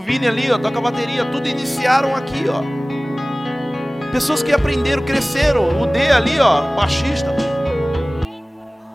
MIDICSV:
0, 0, Header, 1, 5, 480
1, 0, Start_track
1, 0, Key_signature, 4, "minor"
1, 0, Tempo, 560748
1, 80, Time_signature, 4, 2, 24, 8
1, 7062, End_track
2, 0, Start_track
2, 0, Title_t, "Soft synth lead"
2, 0, Program_c, 0, 80
2, 3705, Note_on_c, 0, 70, 76
2, 3940, Note_on_c, 0, 68, 80
2, 3953, Note_off_c, 0, 70, 0
2, 4424, Note_on_c, 0, 71, 84
2, 4437, Note_off_c, 0, 68, 0
2, 4901, Note_on_c, 0, 73, 97
2, 4914, Note_off_c, 0, 71, 0
2, 5381, Note_on_c, 0, 76, 94
2, 5394, Note_off_c, 0, 73, 0
2, 5851, Note_off_c, 0, 76, 0
2, 5877, Note_on_c, 0, 73, 92
2, 6596, Note_on_c, 0, 70, 88
2, 6609, Note_off_c, 0, 73, 0
2, 6837, Note_on_c, 0, 71, 80
2, 6850, Note_off_c, 0, 70, 0
2, 7062, Note_off_c, 0, 71, 0
2, 7062, End_track
3, 0, Start_track
3, 0, Title_t, "Clean electric guitar"
3, 0, Program_c, 1, 27
3, 78, Note_on_c, 1, 49, 64
3, 320, Note_on_c, 1, 59, 44
3, 563, Note_on_c, 1, 61, 45
3, 805, Note_on_c, 1, 68, 52
3, 1035, Note_off_c, 1, 59, 0
3, 1038, Note_on_c, 1, 59, 49
3, 1276, Note_off_c, 1, 61, 0
3, 1280, Note_on_c, 1, 61, 49
3, 1516, Note_off_c, 1, 68, 0
3, 1519, Note_on_c, 1, 68, 49
3, 1754, Note_off_c, 1, 59, 0
3, 1758, Note_on_c, 1, 59, 52
3, 1989, Note_off_c, 1, 49, 0
3, 1999, Note_on_c, 1, 49, 61
3, 2237, Note_off_c, 1, 59, 0
3, 2241, Note_on_c, 1, 59, 47
3, 2478, Note_off_c, 1, 61, 0
3, 2482, Note_on_c, 1, 61, 48
3, 2716, Note_off_c, 1, 68, 0
3, 2719, Note_on_c, 1, 68, 57
3, 2953, Note_off_c, 1, 59, 0
3, 2956, Note_on_c, 1, 59, 52
3, 3197, Note_off_c, 1, 61, 0
3, 3200, Note_on_c, 1, 61, 51
3, 3433, Note_off_c, 1, 68, 0
3, 3437, Note_on_c, 1, 68, 54
3, 3670, Note_off_c, 1, 59, 0
3, 3673, Note_on_c, 1, 59, 49
3, 3906, Note_off_c, 1, 49, 0
3, 3916, Note_on_c, 1, 49, 69
3, 3919, Note_off_c, 1, 68, 0
3, 3923, Note_on_c, 1, 68, 57
3, 4151, Note_off_c, 1, 59, 0
3, 4154, Note_on_c, 1, 59, 47
3, 4180, Note_off_c, 1, 61, 0
3, 4380, Note_off_c, 1, 68, 0
3, 4391, Note_on_c, 1, 68, 55
3, 4632, Note_on_c, 1, 61, 55
3, 4879, Note_on_c, 1, 52, 59
3, 5108, Note_off_c, 1, 68, 0
3, 5119, Note_on_c, 1, 68, 60
3, 5354, Note_off_c, 1, 61, 0
3, 5357, Note_on_c, 1, 61, 51
3, 5584, Note_off_c, 1, 68, 0
3, 5594, Note_on_c, 1, 68, 57
3, 5820, Note_off_c, 1, 49, 0
3, 5826, Note_off_c, 1, 68, 0
3, 5831, Note_on_c, 1, 49, 64
3, 5836, Note_on_c, 1, 68, 52
3, 6061, Note_off_c, 1, 59, 0
3, 6072, Note_on_c, 1, 59, 54
3, 6303, Note_off_c, 1, 68, 0
3, 6313, Note_on_c, 1, 68, 54
3, 6549, Note_off_c, 1, 61, 0
3, 6552, Note_on_c, 1, 61, 52
3, 6796, Note_off_c, 1, 52, 0
3, 6799, Note_on_c, 1, 52, 63
3, 7027, Note_off_c, 1, 68, 0
3, 7062, Note_off_c, 1, 49, 0
3, 7062, Note_off_c, 1, 52, 0
3, 7062, Note_off_c, 1, 59, 0
3, 7062, Note_off_c, 1, 61, 0
3, 7062, End_track
4, 0, Start_track
4, 0, Title_t, "Tonewheel organ"
4, 0, Program_c, 2, 16
4, 78, Note_on_c, 2, 61, 51
4, 80, Note_on_c, 2, 52, 54
4, 82, Note_on_c, 2, 59, 46
4, 83, Note_on_c, 2, 68, 58
4, 3885, Note_off_c, 2, 61, 0
4, 3886, Note_off_c, 2, 52, 0
4, 3887, Note_off_c, 2, 59, 0
4, 3888, Note_off_c, 2, 68, 0
4, 3921, Note_on_c, 2, 52, 54
4, 3921, Note_on_c, 2, 59, 52
4, 3922, Note_on_c, 2, 68, 58
4, 3924, Note_on_c, 2, 61, 54
4, 7062, Note_off_c, 2, 52, 0
4, 7062, Note_off_c, 2, 59, 0
4, 7062, Note_off_c, 2, 61, 0
4, 7062, Note_off_c, 2, 68, 0
4, 7062, End_track
5, 0, Start_track
5, 0, Title_t, "Drums"
5, 3922, Note_on_c, 9, 36, 89
5, 3924, Note_on_c, 9, 43, 88
5, 4007, Note_off_c, 9, 36, 0
5, 4010, Note_off_c, 9, 43, 0
5, 4399, Note_on_c, 9, 38, 86
5, 4485, Note_off_c, 9, 38, 0
5, 4640, Note_on_c, 9, 43, 57
5, 4642, Note_on_c, 9, 36, 76
5, 4726, Note_off_c, 9, 43, 0
5, 4727, Note_off_c, 9, 36, 0
5, 4882, Note_on_c, 9, 43, 57
5, 4967, Note_off_c, 9, 43, 0
5, 5237, Note_on_c, 9, 43, 49
5, 5322, Note_off_c, 9, 43, 0
5, 5354, Note_on_c, 9, 38, 93
5, 5440, Note_off_c, 9, 38, 0
5, 5838, Note_on_c, 9, 43, 93
5, 5923, Note_off_c, 9, 43, 0
5, 6317, Note_on_c, 9, 38, 91
5, 6403, Note_off_c, 9, 38, 0
5, 6562, Note_on_c, 9, 43, 53
5, 6648, Note_off_c, 9, 43, 0
5, 6803, Note_on_c, 9, 43, 55
5, 6888, Note_off_c, 9, 43, 0
5, 7062, End_track
0, 0, End_of_file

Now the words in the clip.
Vini ali, ó, toca bateria, tudo iniciaram aqui, ó. Pessoas que aprenderam, cresceram. O D ali, ó, baixista.